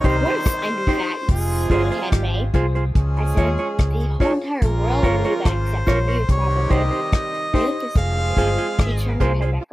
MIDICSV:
0, 0, Header, 1, 7, 480
1, 0, Start_track
1, 0, Key_signature, -4, "minor"
1, 0, Tempo, 832524
1, 744, Time_signature, 4, 2, 24, 8
1, 5561, End_track
2, 0, Start_track
2, 0, Title_t, "Harmonica"
2, 0, Program_c, 0, 22
2, 35, Note_on_c, 0, 72, 101
2, 750, Note_off_c, 0, 72, 0
2, 756, Note_on_c, 0, 68, 87
2, 1212, Note_off_c, 0, 68, 0
2, 1212, Note_on_c, 0, 67, 87
2, 1447, Note_off_c, 0, 67, 0
2, 2681, Note_on_c, 0, 70, 83
2, 3160, Note_on_c, 0, 72, 86
2, 3169, Note_off_c, 0, 70, 0
2, 3632, Note_off_c, 0, 72, 0
2, 3640, Note_on_c, 0, 73, 96
2, 3877, Note_on_c, 0, 75, 103
2, 3886, Note_off_c, 0, 73, 0
2, 4591, Note_off_c, 0, 75, 0
2, 4596, Note_on_c, 0, 77, 105
2, 5288, Note_off_c, 0, 77, 0
2, 5561, End_track
3, 0, Start_track
3, 0, Title_t, "Clean electric guitar"
3, 0, Program_c, 1, 27
3, 23, Note_on_c, 1, 63, 69
3, 27, Note_on_c, 1, 67, 90
3, 29, Note_on_c, 1, 72, 90
3, 87, Note_off_c, 1, 63, 0
3, 89, Note_off_c, 1, 67, 0
3, 90, Note_off_c, 1, 72, 0
3, 151, Note_on_c, 1, 72, 59
3, 155, Note_on_c, 1, 67, 55
3, 158, Note_on_c, 1, 63, 51
3, 196, Note_off_c, 1, 72, 0
3, 198, Note_off_c, 1, 67, 0
3, 199, Note_off_c, 1, 63, 0
3, 505, Note_on_c, 1, 63, 79
3, 510, Note_on_c, 1, 67, 84
3, 512, Note_on_c, 1, 72, 92
3, 568, Note_off_c, 1, 63, 0
3, 570, Note_off_c, 1, 67, 0
3, 571, Note_off_c, 1, 72, 0
3, 984, Note_on_c, 1, 65, 80
3, 988, Note_on_c, 1, 68, 90
3, 990, Note_on_c, 1, 72, 84
3, 1047, Note_off_c, 1, 65, 0
3, 1049, Note_off_c, 1, 68, 0
3, 1050, Note_off_c, 1, 72, 0
3, 1105, Note_on_c, 1, 72, 57
3, 1108, Note_on_c, 1, 68, 49
3, 1111, Note_on_c, 1, 65, 47
3, 1153, Note_off_c, 1, 72, 0
3, 1155, Note_off_c, 1, 68, 0
3, 1156, Note_off_c, 1, 65, 0
3, 1466, Note_on_c, 1, 65, 79
3, 1469, Note_on_c, 1, 68, 77
3, 1474, Note_on_c, 1, 72, 78
3, 1528, Note_off_c, 1, 65, 0
3, 1530, Note_off_c, 1, 68, 0
3, 1532, Note_off_c, 1, 72, 0
3, 1586, Note_on_c, 1, 72, 57
3, 1591, Note_on_c, 1, 68, 54
3, 1593, Note_on_c, 1, 65, 46
3, 1634, Note_off_c, 1, 72, 0
3, 1636, Note_off_c, 1, 68, 0
3, 1637, Note_off_c, 1, 65, 0
3, 1945, Note_on_c, 1, 65, 66
3, 1949, Note_on_c, 1, 68, 80
3, 1951, Note_on_c, 1, 73, 87
3, 2008, Note_off_c, 1, 65, 0
3, 2010, Note_off_c, 1, 68, 0
3, 2011, Note_off_c, 1, 73, 0
3, 2069, Note_on_c, 1, 73, 61
3, 2072, Note_on_c, 1, 68, 54
3, 2075, Note_on_c, 1, 65, 47
3, 2115, Note_off_c, 1, 73, 0
3, 2117, Note_off_c, 1, 68, 0
3, 2118, Note_off_c, 1, 65, 0
3, 2423, Note_on_c, 1, 65, 81
3, 2427, Note_on_c, 1, 68, 89
3, 2430, Note_on_c, 1, 73, 94
3, 2487, Note_off_c, 1, 65, 0
3, 2489, Note_off_c, 1, 68, 0
3, 2490, Note_off_c, 1, 73, 0
3, 2901, Note_on_c, 1, 65, 75
3, 2904, Note_on_c, 1, 70, 91
3, 2908, Note_on_c, 1, 73, 87
3, 2966, Note_off_c, 1, 65, 0
3, 2968, Note_off_c, 1, 70, 0
3, 2969, Note_off_c, 1, 73, 0
3, 3026, Note_on_c, 1, 73, 69
3, 3029, Note_on_c, 1, 70, 62
3, 3034, Note_on_c, 1, 65, 53
3, 3074, Note_off_c, 1, 73, 0
3, 3075, Note_off_c, 1, 70, 0
3, 3078, Note_off_c, 1, 65, 0
3, 3383, Note_on_c, 1, 65, 81
3, 3388, Note_on_c, 1, 70, 80
3, 3390, Note_on_c, 1, 73, 90
3, 3447, Note_off_c, 1, 65, 0
3, 3449, Note_off_c, 1, 70, 0
3, 3450, Note_off_c, 1, 73, 0
3, 3506, Note_on_c, 1, 73, 56
3, 3509, Note_on_c, 1, 70, 47
3, 3513, Note_on_c, 1, 65, 46
3, 3554, Note_off_c, 1, 73, 0
3, 3555, Note_off_c, 1, 70, 0
3, 3557, Note_off_c, 1, 65, 0
3, 3863, Note_on_c, 1, 63, 81
3, 3866, Note_on_c, 1, 67, 86
3, 3869, Note_on_c, 1, 72, 84
3, 3927, Note_off_c, 1, 63, 0
3, 3929, Note_off_c, 1, 67, 0
3, 3930, Note_off_c, 1, 72, 0
3, 3984, Note_on_c, 1, 72, 61
3, 3989, Note_on_c, 1, 67, 59
3, 3992, Note_on_c, 1, 63, 52
3, 4033, Note_off_c, 1, 72, 0
3, 4035, Note_off_c, 1, 67, 0
3, 4037, Note_off_c, 1, 63, 0
3, 4344, Note_on_c, 1, 63, 73
3, 4348, Note_on_c, 1, 67, 79
3, 4351, Note_on_c, 1, 72, 87
3, 4407, Note_off_c, 1, 63, 0
3, 4409, Note_off_c, 1, 67, 0
3, 4411, Note_off_c, 1, 72, 0
3, 4826, Note_on_c, 1, 65, 79
3, 4830, Note_on_c, 1, 68, 85
3, 4832, Note_on_c, 1, 72, 84
3, 4888, Note_off_c, 1, 65, 0
3, 4890, Note_off_c, 1, 68, 0
3, 4892, Note_off_c, 1, 72, 0
3, 4946, Note_on_c, 1, 72, 64
3, 4950, Note_on_c, 1, 68, 62
3, 4953, Note_on_c, 1, 65, 50
3, 4994, Note_off_c, 1, 72, 0
3, 4996, Note_off_c, 1, 68, 0
3, 4998, Note_off_c, 1, 65, 0
3, 5305, Note_on_c, 1, 65, 88
3, 5308, Note_on_c, 1, 68, 90
3, 5311, Note_on_c, 1, 72, 93
3, 5368, Note_off_c, 1, 65, 0
3, 5369, Note_off_c, 1, 68, 0
3, 5371, Note_off_c, 1, 72, 0
3, 5424, Note_on_c, 1, 72, 57
3, 5428, Note_on_c, 1, 68, 52
3, 5432, Note_on_c, 1, 65, 45
3, 5473, Note_off_c, 1, 72, 0
3, 5475, Note_off_c, 1, 68, 0
3, 5477, Note_off_c, 1, 65, 0
3, 5561, End_track
4, 0, Start_track
4, 0, Title_t, "Upright piano"
4, 0, Program_c, 2, 0
4, 21, Note_on_c, 2, 63, 82
4, 25, Note_on_c, 2, 67, 73
4, 28, Note_on_c, 2, 72, 95
4, 139, Note_off_c, 2, 63, 0
4, 141, Note_off_c, 2, 67, 0
4, 142, Note_off_c, 2, 72, 0
4, 501, Note_on_c, 2, 63, 84
4, 504, Note_on_c, 2, 67, 78
4, 507, Note_on_c, 2, 72, 99
4, 619, Note_off_c, 2, 63, 0
4, 620, Note_off_c, 2, 67, 0
4, 622, Note_off_c, 2, 72, 0
4, 980, Note_on_c, 2, 65, 79
4, 983, Note_on_c, 2, 68, 76
4, 987, Note_on_c, 2, 72, 88
4, 1098, Note_off_c, 2, 65, 0
4, 1100, Note_off_c, 2, 68, 0
4, 1102, Note_off_c, 2, 72, 0
4, 1460, Note_on_c, 2, 65, 83
4, 1463, Note_on_c, 2, 68, 75
4, 1466, Note_on_c, 2, 72, 89
4, 1577, Note_off_c, 2, 68, 0
4, 1577, Note_off_c, 2, 72, 0
4, 1578, Note_off_c, 2, 65, 0
4, 1586, Note_on_c, 2, 68, 23
4, 1586, Note_on_c, 2, 72, 24
4, 1633, Note_off_c, 2, 68, 0
4, 1633, Note_off_c, 2, 72, 0
4, 1940, Note_on_c, 2, 65, 81
4, 1944, Note_on_c, 2, 68, 77
4, 1947, Note_on_c, 2, 73, 93
4, 2059, Note_off_c, 2, 65, 0
4, 2061, Note_off_c, 2, 68, 0
4, 2062, Note_off_c, 2, 73, 0
4, 2421, Note_on_c, 2, 65, 83
4, 2424, Note_on_c, 2, 68, 78
4, 2428, Note_on_c, 2, 73, 98
4, 2539, Note_off_c, 2, 65, 0
4, 2541, Note_off_c, 2, 68, 0
4, 2542, Note_off_c, 2, 73, 0
4, 2901, Note_on_c, 2, 65, 84
4, 2904, Note_on_c, 2, 70, 73
4, 2909, Note_on_c, 2, 73, 92
4, 3019, Note_off_c, 2, 65, 0
4, 3021, Note_off_c, 2, 70, 0
4, 3023, Note_off_c, 2, 73, 0
4, 3382, Note_on_c, 2, 65, 82
4, 3385, Note_on_c, 2, 70, 77
4, 3389, Note_on_c, 2, 73, 86
4, 3500, Note_off_c, 2, 65, 0
4, 3501, Note_off_c, 2, 70, 0
4, 3503, Note_off_c, 2, 73, 0
4, 3860, Note_on_c, 2, 63, 84
4, 3865, Note_on_c, 2, 67, 74
4, 3867, Note_on_c, 2, 72, 88
4, 3979, Note_off_c, 2, 63, 0
4, 3981, Note_off_c, 2, 67, 0
4, 3982, Note_off_c, 2, 72, 0
4, 4340, Note_on_c, 2, 63, 92
4, 4344, Note_on_c, 2, 67, 85
4, 4348, Note_on_c, 2, 72, 97
4, 4459, Note_off_c, 2, 63, 0
4, 4461, Note_off_c, 2, 67, 0
4, 4463, Note_off_c, 2, 72, 0
4, 4821, Note_on_c, 2, 65, 85
4, 4825, Note_on_c, 2, 68, 77
4, 4829, Note_on_c, 2, 72, 89
4, 4939, Note_off_c, 2, 65, 0
4, 4941, Note_off_c, 2, 68, 0
4, 4943, Note_off_c, 2, 72, 0
4, 5301, Note_on_c, 2, 65, 77
4, 5306, Note_on_c, 2, 68, 72
4, 5308, Note_on_c, 2, 72, 87
4, 5419, Note_off_c, 2, 65, 0
4, 5421, Note_off_c, 2, 72, 0
4, 5422, Note_off_c, 2, 68, 0
4, 5430, Note_on_c, 2, 68, 22
4, 5430, Note_on_c, 2, 72, 26
4, 5476, Note_off_c, 2, 68, 0
4, 5476, Note_off_c, 2, 72, 0
4, 5561, End_track
5, 0, Start_track
5, 0, Title_t, "Horn section"
5, 0, Program_c, 3, 61
5, 0, Note_on_c, 3, 48, 82
5, 0, Note_on_c, 3, 51, 84
5, 0, Note_on_c, 3, 55, 81
5, 0, Note_on_c, 3, 63, 92
5, 488, Note_off_c, 3, 48, 0
5, 488, Note_off_c, 3, 51, 0
5, 488, Note_off_c, 3, 55, 0
5, 488, Note_off_c, 3, 63, 0
5, 741, Note_on_c, 3, 56, 75
5, 742, Note_on_c, 3, 48, 76
5, 742, Note_on_c, 3, 53, 77
5, 742, Note_on_c, 3, 65, 83
5, 1448, Note_off_c, 3, 48, 0
5, 1448, Note_off_c, 3, 53, 0
5, 1448, Note_off_c, 3, 56, 0
5, 1448, Note_off_c, 3, 65, 0
5, 1699, Note_on_c, 3, 56, 82
5, 1699, Note_on_c, 3, 68, 89
5, 1700, Note_on_c, 3, 61, 83
5, 1701, Note_on_c, 3, 53, 82
5, 2407, Note_off_c, 3, 56, 0
5, 2407, Note_off_c, 3, 68, 0
5, 2408, Note_off_c, 3, 53, 0
5, 2408, Note_off_c, 3, 61, 0
5, 2665, Note_on_c, 3, 49, 80
5, 2665, Note_on_c, 3, 53, 85
5, 2665, Note_on_c, 3, 58, 79
5, 2665, Note_on_c, 3, 65, 92
5, 3370, Note_off_c, 3, 49, 0
5, 3370, Note_off_c, 3, 53, 0
5, 3370, Note_off_c, 3, 58, 0
5, 3370, Note_off_c, 3, 65, 0
5, 3628, Note_on_c, 3, 51, 88
5, 3629, Note_on_c, 3, 48, 85
5, 3629, Note_on_c, 3, 55, 81
5, 3629, Note_on_c, 3, 67, 89
5, 4332, Note_off_c, 3, 48, 0
5, 4332, Note_off_c, 3, 51, 0
5, 4332, Note_off_c, 3, 55, 0
5, 4332, Note_off_c, 3, 67, 0
5, 4588, Note_on_c, 3, 53, 79
5, 4588, Note_on_c, 3, 56, 78
5, 4588, Note_on_c, 3, 60, 82
5, 4588, Note_on_c, 3, 68, 85
5, 5292, Note_off_c, 3, 53, 0
5, 5292, Note_off_c, 3, 56, 0
5, 5292, Note_off_c, 3, 60, 0
5, 5292, Note_off_c, 3, 68, 0
5, 5543, Note_on_c, 3, 53, 78
5, 5543, Note_on_c, 3, 65, 85
5, 5544, Note_on_c, 3, 49, 74
5, 5544, Note_on_c, 3, 56, 80
5, 5561, Note_off_c, 3, 49, 0
5, 5561, Note_off_c, 3, 53, 0
5, 5561, Note_off_c, 3, 56, 0
5, 5561, Note_off_c, 3, 65, 0
5, 5561, End_track
6, 0, Start_track
6, 0, Title_t, "Fingered electric bass"
6, 0, Program_c, 4, 33
6, 27, Note_on_c, 4, 36, 84
6, 132, Note_off_c, 4, 36, 0
6, 745, Note_on_c, 4, 29, 91
6, 952, Note_off_c, 4, 29, 0
6, 983, Note_on_c, 4, 31, 82
6, 1090, Note_off_c, 4, 31, 0
6, 1227, Note_on_c, 4, 32, 89
6, 1433, Note_off_c, 4, 32, 0
6, 1466, Note_on_c, 4, 36, 78
6, 1673, Note_off_c, 4, 36, 0
6, 1706, Note_on_c, 4, 37, 105
6, 1913, Note_off_c, 4, 37, 0
6, 1947, Note_on_c, 4, 39, 88
6, 2052, Note_off_c, 4, 39, 0
6, 2189, Note_on_c, 4, 37, 81
6, 2394, Note_off_c, 4, 37, 0
6, 2667, Note_on_c, 4, 34, 96
6, 2874, Note_off_c, 4, 34, 0
6, 2905, Note_on_c, 4, 31, 89
6, 3011, Note_off_c, 4, 31, 0
6, 3148, Note_on_c, 4, 32, 89
6, 3354, Note_off_c, 4, 32, 0
6, 3389, Note_on_c, 4, 34, 84
6, 3595, Note_off_c, 4, 34, 0
6, 3629, Note_on_c, 4, 36, 100
6, 3835, Note_off_c, 4, 36, 0
6, 3871, Note_on_c, 4, 36, 87
6, 3974, Note_off_c, 4, 36, 0
6, 4590, Note_on_c, 4, 29, 97
6, 4795, Note_off_c, 4, 29, 0
6, 4827, Note_on_c, 4, 31, 78
6, 4933, Note_off_c, 4, 31, 0
6, 5070, Note_on_c, 4, 32, 88
6, 5276, Note_off_c, 4, 32, 0
6, 5310, Note_on_c, 4, 36, 89
6, 5516, Note_off_c, 4, 36, 0
6, 5561, End_track
7, 0, Start_track
7, 0, Title_t, "Drums"
7, 23, Note_on_c, 9, 42, 63
7, 24, Note_on_c, 9, 36, 89
7, 81, Note_off_c, 9, 36, 0
7, 81, Note_off_c, 9, 42, 0
7, 145, Note_on_c, 9, 42, 53
7, 203, Note_off_c, 9, 42, 0
7, 262, Note_on_c, 9, 42, 79
7, 264, Note_on_c, 9, 36, 110
7, 267, Note_on_c, 9, 37, 99
7, 319, Note_off_c, 9, 42, 0
7, 322, Note_off_c, 9, 36, 0
7, 325, Note_off_c, 9, 37, 0
7, 386, Note_on_c, 9, 42, 57
7, 444, Note_off_c, 9, 42, 0
7, 502, Note_on_c, 9, 36, 82
7, 506, Note_on_c, 9, 46, 62
7, 559, Note_off_c, 9, 36, 0
7, 564, Note_off_c, 9, 46, 0
7, 741, Note_on_c, 9, 42, 98
7, 742, Note_on_c, 9, 36, 110
7, 799, Note_off_c, 9, 42, 0
7, 800, Note_off_c, 9, 36, 0
7, 979, Note_on_c, 9, 36, 84
7, 984, Note_on_c, 9, 42, 72
7, 1037, Note_off_c, 9, 36, 0
7, 1042, Note_off_c, 9, 42, 0
7, 1103, Note_on_c, 9, 42, 52
7, 1161, Note_off_c, 9, 42, 0
7, 1222, Note_on_c, 9, 42, 99
7, 1223, Note_on_c, 9, 36, 107
7, 1227, Note_on_c, 9, 37, 111
7, 1280, Note_off_c, 9, 42, 0
7, 1281, Note_off_c, 9, 36, 0
7, 1285, Note_off_c, 9, 37, 0
7, 1462, Note_on_c, 9, 42, 66
7, 1463, Note_on_c, 9, 36, 78
7, 1520, Note_off_c, 9, 36, 0
7, 1520, Note_off_c, 9, 42, 0
7, 1585, Note_on_c, 9, 42, 47
7, 1643, Note_off_c, 9, 42, 0
7, 1702, Note_on_c, 9, 36, 101
7, 1703, Note_on_c, 9, 42, 84
7, 1760, Note_off_c, 9, 36, 0
7, 1760, Note_off_c, 9, 42, 0
7, 1825, Note_on_c, 9, 42, 52
7, 1883, Note_off_c, 9, 42, 0
7, 1943, Note_on_c, 9, 42, 68
7, 1944, Note_on_c, 9, 36, 86
7, 2001, Note_off_c, 9, 36, 0
7, 2001, Note_off_c, 9, 42, 0
7, 2063, Note_on_c, 9, 42, 52
7, 2120, Note_off_c, 9, 42, 0
7, 2182, Note_on_c, 9, 42, 83
7, 2185, Note_on_c, 9, 36, 109
7, 2188, Note_on_c, 9, 37, 100
7, 2240, Note_off_c, 9, 42, 0
7, 2242, Note_off_c, 9, 36, 0
7, 2245, Note_off_c, 9, 37, 0
7, 2306, Note_on_c, 9, 42, 58
7, 2363, Note_off_c, 9, 42, 0
7, 2422, Note_on_c, 9, 36, 83
7, 2426, Note_on_c, 9, 46, 64
7, 2480, Note_off_c, 9, 36, 0
7, 2483, Note_off_c, 9, 46, 0
7, 2662, Note_on_c, 9, 42, 107
7, 2663, Note_on_c, 9, 36, 113
7, 2720, Note_off_c, 9, 42, 0
7, 2721, Note_off_c, 9, 36, 0
7, 2901, Note_on_c, 9, 36, 89
7, 2907, Note_on_c, 9, 42, 71
7, 2959, Note_off_c, 9, 36, 0
7, 2964, Note_off_c, 9, 42, 0
7, 3024, Note_on_c, 9, 42, 49
7, 3081, Note_off_c, 9, 42, 0
7, 3144, Note_on_c, 9, 42, 92
7, 3145, Note_on_c, 9, 36, 118
7, 3149, Note_on_c, 9, 37, 110
7, 3202, Note_off_c, 9, 36, 0
7, 3202, Note_off_c, 9, 42, 0
7, 3206, Note_off_c, 9, 37, 0
7, 3385, Note_on_c, 9, 36, 82
7, 3386, Note_on_c, 9, 42, 67
7, 3391, Note_on_c, 9, 37, 65
7, 3443, Note_off_c, 9, 36, 0
7, 3444, Note_off_c, 9, 42, 0
7, 3449, Note_off_c, 9, 37, 0
7, 3511, Note_on_c, 9, 42, 49
7, 3568, Note_off_c, 9, 42, 0
7, 3625, Note_on_c, 9, 36, 95
7, 3625, Note_on_c, 9, 42, 89
7, 3683, Note_off_c, 9, 36, 0
7, 3683, Note_off_c, 9, 42, 0
7, 3749, Note_on_c, 9, 42, 48
7, 3806, Note_off_c, 9, 42, 0
7, 3867, Note_on_c, 9, 36, 90
7, 3868, Note_on_c, 9, 42, 64
7, 3924, Note_off_c, 9, 36, 0
7, 3925, Note_off_c, 9, 42, 0
7, 3988, Note_on_c, 9, 42, 52
7, 4046, Note_off_c, 9, 42, 0
7, 4107, Note_on_c, 9, 42, 83
7, 4108, Note_on_c, 9, 36, 98
7, 4112, Note_on_c, 9, 37, 105
7, 4165, Note_off_c, 9, 42, 0
7, 4166, Note_off_c, 9, 36, 0
7, 4170, Note_off_c, 9, 37, 0
7, 4234, Note_on_c, 9, 42, 61
7, 4292, Note_off_c, 9, 42, 0
7, 4346, Note_on_c, 9, 36, 81
7, 4352, Note_on_c, 9, 46, 66
7, 4404, Note_off_c, 9, 36, 0
7, 4409, Note_off_c, 9, 46, 0
7, 4587, Note_on_c, 9, 36, 114
7, 4588, Note_on_c, 9, 42, 107
7, 4644, Note_off_c, 9, 36, 0
7, 4646, Note_off_c, 9, 42, 0
7, 4824, Note_on_c, 9, 36, 86
7, 4830, Note_on_c, 9, 42, 67
7, 4881, Note_off_c, 9, 36, 0
7, 4888, Note_off_c, 9, 42, 0
7, 4947, Note_on_c, 9, 42, 55
7, 5004, Note_off_c, 9, 42, 0
7, 5065, Note_on_c, 9, 42, 94
7, 5066, Note_on_c, 9, 36, 110
7, 5070, Note_on_c, 9, 37, 116
7, 5123, Note_off_c, 9, 42, 0
7, 5124, Note_off_c, 9, 36, 0
7, 5128, Note_off_c, 9, 37, 0
7, 5306, Note_on_c, 9, 36, 80
7, 5306, Note_on_c, 9, 42, 65
7, 5363, Note_off_c, 9, 36, 0
7, 5364, Note_off_c, 9, 42, 0
7, 5429, Note_on_c, 9, 42, 48
7, 5487, Note_off_c, 9, 42, 0
7, 5561, End_track
0, 0, End_of_file